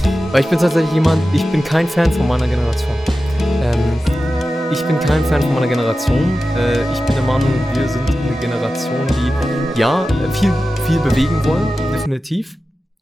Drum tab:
RD |xxxxxxxxxxxx|xxxxxxxxxxxx|xxxxxxxxxxxx|
SD |---o-----o--|---o-----o--|---o-----o--|
BD |o-----o-----|o-----o-----|o-----o-----|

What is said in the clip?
Weil ich bin tatsächlich jemand, ich bin kein Fan von meiner Generation. Ähm, ich bin kein Fan von meiner Generation. Äh, ich bin der Meinung, wir sind eine Generation, die ja viel, viel bewegen wollen, definitiv.